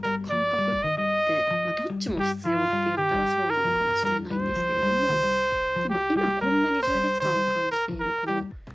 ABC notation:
X:1
M:4/4
L:1/16
Q:1/4=113
K:Cm
V:1 name="Trumpet"
B2 d4 e e6- e z2 | G2 F4 G4 B4 B2 | c12 G2 G2 | B3 c3 c4 B2 B2 G2 |]
V:2 name="Clean electric guitar" clef=bass
G,2 F,2 G,2 E, G,2 z2 F,2 z G,2 | G,2 F,2 G,2 E, G,2 z2 F,2 z G,2 | G,2 F,2 G,2 E, G,2 z2 F,2 z G,2 | G,2 z2 G,2 E, G,2 z2 F,2 z G,2 |]